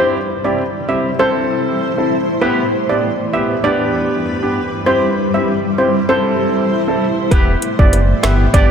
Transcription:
Already playing: C4 E4 G4 C5
0.44 C4 E4 G4 D5
0.88 C4 E4 G4 E5
1.19 C4 E4 A4 C5
1.97 C4 E4 A4
2.41 B3 E4 G4 B4
2.89 B3 E4 G4 D5
3.33 B3 E4 G4 E5
3.64 G3 B3 D4 G4 D5
4.42 B3 D4 G4
4.86 C4 E4 G4 C5
5.34 C4 E4 G4 E5
5.78 C4 E4 G4 C5
6.09 C4 E4 A4 C5
6.87 C4 E4 A4
7.31 E1 B3 E4 G4 B4, kick, closed hi-hat
7.62 closed hi-hat
7.79 F#1 B3 E4 G4 D5, kick
7.93 closed hi-hat
8.23 G1 B3 E4 G4 E5, cross-stick, snare, closed hi-hat
8.54 G1 B3 D4 G4 D5, kick, closed hi-hat

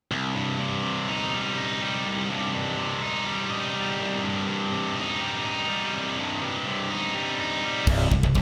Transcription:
0.11 C2
0.36 G2
0.60 G2
0.84 C3
1.08 D#4
1.34 G3
1.57 D#4
1.81 G3
2.06 C2
2.30 G2
2.54 G2
2.77 C3
3.02 D#4
3.26 G3
3.50 D#4
3.74 G3
4.00 C2
4.23 G2
4.47 G2
4.72 C3
4.96 D#4
5.21 G3
5.45 D#4
5.69 G3
5.94 C2
6.19 G2
6.43 G2
6.67 C3
6.91 D#4
7.15 G3
7.40 D#4
7.64 G3
7.87 C1 C2, kick, crash
8.11 C1 C2, kick
8.23 C1 C2, kick
8.34 C1 C2, kick, crash

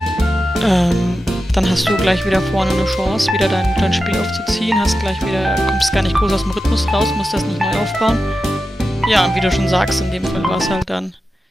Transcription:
Already playing: E2 A5
0.06 snare, ride
0.18 D2 F3 A3 C4 F4 A4 F5, kick, ride
0.55 C2 F3 A3 C4 F4 A4, kick, hi-hat pedal, ride
0.91 A#1 C3 F3 A#3 F4 A#4, kick, ride
1.27 G1 C3 F3 A#3 F4 A#4, kick, hi-hat pedal, ride
1.50 kick, ride
1.63 A1 C3 F3 A#3 F4 A#4, kick, ride
1.75 snare
1.87 E5, snare
1.98 A#1 C3 F3 A#3 F4 A#4, kick, hi-hat pedal, ride
2.02 D5
2.21 ride
2.33 C2 C3 E3 D4 G4, kick, ride
2.60 C5
2.69 C3 E3 D4 G4, kick, hi-hat pedal, ride
2.92 ride
3.06 G2 C3 E3 D4 G4, kick
3.28 A5
3.41 C3 E3 D4 G4 G5, kick, snare, hi-hat pedal, ride
3.64 kick, ride
3.76 F2 F3 A3 C4 F4 A4, kick, ride
4.01 F5
4.12 F3 A3 C4 F4 A4, kick, hi-hat pedal, ride
4.48 E2 F3 A3 C4 F4 A4, kick, ride
4.72 A#5
4.85 D2 F3 A3 C4 F4 A4 A5, kick, hi-hat pedal, ride
5.08 ride
5.21 C2 C3 G3 C4 E4 G4, kick, ride
5.45 G5
5.57 C3 G3 C4 E4 G4, kick, hi-hat pedal, ride
5.80 ride
5.93 G1 C3 G3 C4 E4 G4, kick
6.15 D6, kick
6.29 C3 G3 C4 E4 G4 C6, kick, hi-hat pedal, ride
6.52 ride
6.64 D2 D3 F3 C4 D4 A4, kick, ride
6.88 A5
7.00 D3 F3 C4 D4 A4, kick, hi-hat pedal, ride
7.36 A1 D3 F3 C4 D4 A4, kick, ride
7.61 A5
7.72 D3 F3 C4 D4 A4 F5, kick, hi-hat pedal, ride
7.94 E5, ride
8.07 G1 D3 G3 B3 D4 G4 D5, kick, ride
8.43 G1 D3 G3 B3 D4 G4, kick, hi-hat pedal, ride
8.80 A1 D3 G3 B3 D4 G4, kick, ride
9.04 B5
9.15 B1 D3 G3 B3 D4 G4 G5, kick, hi-hat pedal, ride
9.39 F5
9.51 C2 C3 G3 C4 E4 G4 E5, kick, ride
9.87 C3 G3 C4 E4 G4, kick, hi-hat pedal, ride
10.23 G1 C3 G3 C4 E4 G4, snare
10.35 mid tom
10.45 C6, mid tom
10.59 C3 G3 C4 E4 G4 A5, snare, hi-hat pedal

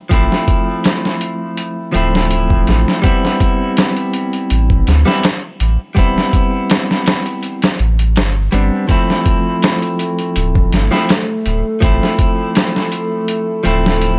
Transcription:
0.09 A1 F3 A3 C4, kick, closed hi-hat
0.13 E4
0.32 snare
0.48 kick, closed hi-hat
0.84 snare, closed hi-hat
1.05 snare
1.21 closed hi-hat
1.57 closed hi-hat
1.92 D1 F3 A3 C4, closed hi-hat
1.97 E4
2.15 snare
2.31 closed hi-hat
2.50 kick
2.67 A1, snare, closed hi-hat
2.88 snare
3.02 G3 B3 C4, kick, closed hi-hat
3.06 E4
3.25 snare
3.40 kick, closed hi-hat
3.77 snare, closed hi-hat
3.97 closed hi-hat
4.14 closed hi-hat
4.33 closed hi-hat
4.50 A1, closed hi-hat
4.70 kick
4.87 D2, snare, closed hi-hat
5.05 G3 B3 C4 E4, snare
5.23 snare, closed hi-hat
5.60 A1, closed hi-hat
5.95 E1 G3 B3 C4, kick, closed hi-hat
5.99 E4
6.18 snare
6.33 kick, closed hi-hat
6.70 snare, closed hi-hat
6.91 snare
7.06 snare, closed hi-hat
7.26 closed hi-hat
7.43 closed hi-hat
7.62 snare, closed hi-hat
7.79 A1, closed hi-hat
7.99 closed hi-hat
8.16 G1, snare, closed hi-hat
8.52 G1 G3 B3 C4 D4, closed hi-hat
8.87 F3 A3 C4 E4 A4, kick, closed hi-hat
9.10 snare
9.26 kick, closed hi-hat
9.62 snare, closed hi-hat
9.82 closed hi-hat
9.99 closed hi-hat
10.19 closed hi-hat
10.36 D1, closed hi-hat
10.55 kick
10.72 G1, snare, closed hi-hat
10.91 F3 A3 C4 E4, snare
11.09 snare, closed hi-hat
11.46 D1, closed hi-hat
11.80 A1 F3 A3 C4 E4, kick, closed hi-hat
12.03 snare
12.19 kick, closed hi-hat
12.55 snare, closed hi-hat
12.76 snare
12.92 closed hi-hat
13.28 closed hi-hat
13.64 D1 F3 A3 C4 E4, closed hi-hat
13.86 snare
14.02 closed hi-hat

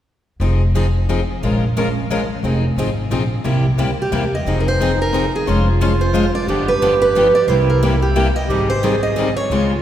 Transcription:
0.40 F1 F3 C4 D#4 G#4
0.75 F3 C4 D#4 G#4
1.09 F3 C4 D#4 G#4
1.42 A#1 F3 G#3 C#4 F4 A#4
1.77 F3 G#3 C#4 F4 A#4
2.10 F3 G#3 C#4 F4 A#4
2.43 F1 F3 C4 D#4 G#4
2.76 G#1 F3 C4 D#4 G#4
3.10 A#1 F3 C4 D#4 G#4
3.44 C2 C3 G3 A#3 E4 G4
3.78 C#2 C3 G3 A#3 E4 G4
4.02 G4
4.12 E2 C3 G3 A#3 E4 G4
4.35 D#5
4.45 F1 F3 C4 D#4 G#4
4.60 A#4
4.68 C5
4.80 F3 C4 D#4 G#4
5.02 A#4
5.13 F3 C4 D#4 G#4
5.36 G#4
5.46 F1 F3 G#3 C#4 F4 C5
5.81 F3 G#3 C#4 F4 C5
6.01 C5
6.13 F3 G#3 C#4 F4 C5
6.35 D5
6.47 G1 D3 F3 B3 D4 G4
6.68 B4
6.82 D3 F3 B3 D4 G4
7.02 B4
7.16 D3 F3 B3 D4 G4
7.35 D5
7.47 C2 C3 G3 A#3 E4 C5
7.51 G4
7.70 A#4
7.83 C3 G3 A#3 E4 G4
8.02 G4
8.15 C3 G3 A#3 E4 G4
8.36 D#5
8.49 G#1 D#3 G3 C4 D#4 G4 G#4
8.70 C5
8.83 D#3 G3 C4 D#4 G#4
9.03 D#5
9.17 D#3 G3 C4 D#4 G#4
9.37 C#5
9.50 C#2 C#3 G#3 C4 F4 G#4

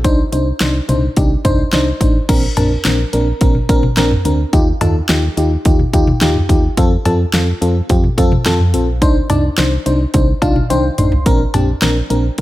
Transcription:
0.04 C2 D4 D#4 C5, kick, closed hi-hat
0.32 C2 D4 D#4 C5, closed hi-hat
0.60 C2 D4 D#4 C5, snare, closed hi-hat
0.89 C2 D4 D#4 C5, closed hi-hat, mid tom
1.17 C2 D4 D#4 G4, kick, closed hi-hat
1.45 C2 D4 D#4 C5, kick, closed hi-hat, mid tom
1.73 C2 D4 D#4 C5, snare, closed hi-hat
2.01 A1 D4 D#4 C5, kick, closed hi-hat
2.29 A#1 C4 D4 A#4, kick, closed hi-hat, crash
2.57 A#1 C4 D4 A#4, closed hi-hat, mid tom, cowbell
2.85 A#1 C4 D4 A#4, snare, closed hi-hat
3.13 A#1 C4 D4 A#4, closed hi-hat
3.41 A#1 C4 D4 A#4, kick, closed hi-hat
3.55 mid tom
3.69 A#1 C4 D4 A#4, kick, closed hi-hat
3.83 mid tom
3.97 A#1 C4 D4 A#4, snare, closed hi-hat
4.11 mid tom
4.25 D2 C4 D4 A#4, closed hi-hat
4.53 D#2 D#4 F4 G4, kick, closed hi-hat
4.81 D#2 D#4 F4 A4, closed hi-hat, mid tom, cowbell
5.09 D#2 D#4 F4 G4, snare, closed hi-hat
5.37 D#2 D#4 F4 G4, closed hi-hat
5.65 D#2 D#4 F4 G4, kick, closed hi-hat
5.79 mid tom
5.93 D#2 D#4 F4 G4, kick, closed hi-hat
6.07 mid tom
6.21 D#2 D#4 F4 G4, snare, closed hi-hat
6.35 mid tom
6.49 D#2 D#4 F4 G4, kick, closed hi-hat
6.77 F2 C4 F4 A4, kick, closed hi-hat
7.05 F2 C4 F4 A4, closed hi-hat, mid tom, cowbell
7.33 F2 C4 F4 A4, snare, closed hi-hat
7.61 F2 C4 F4 A4, closed hi-hat
7.89 F2 C4 F4 G4, kick, closed hi-hat
8.04 mid tom
8.18 F2 C4 F4 A4, kick, closed hi-hat
8.32 mid tom
8.46 F2 C4 F4 A4, snare, closed hi-hat
8.60 mid tom
8.74 A#1 C4 F4 A4, closed hi-hat
9.02 C2 D4 D#4 C5, kick, closed hi-hat
9.30 C2 D4 D#4 D5, closed hi-hat, mid tom, cowbell
9.58 C2 D4 D#4 C5, snare, closed hi-hat
9.86 C2 D4 D#4 C5, closed hi-hat
10.14 C2 D4 D#4 C5, kick, closed hi-hat
10.42 C2 D4 D#4 F4 F5, kick, closed hi-hat, cowbell
10.56 mid tom
10.70 C2 D4 D#4 C5 G5, closed hi-hat, high tom
10.98 A1 D4 D#4 C5 C6, closed hi-hat, mid tom
11.12 floor tom
11.26 A#1 C4 D4 A#4, kick, closed hi-hat
11.54 A#1 C4 D4 G4, closed hi-hat, mid tom, cowbell
11.82 A#1 C4 D4 A#4, snare, closed hi-hat
12.10 A#1 C4 D4 A#4, closed hi-hat
12.38 closed hi-hat

